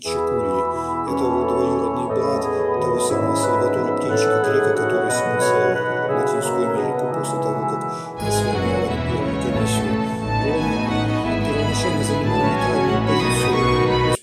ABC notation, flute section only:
X:1
M:3/4
L:1/8
Q:1/4=179
K:E
V:1 name="Flute section"
b6 | a6 | b6- | b6 |
f4 f2 | b4 b2 | g2 ^a2 =a2 | g4- g z |
z6 | z6 | z6 | z6 |
z6 | z6 |]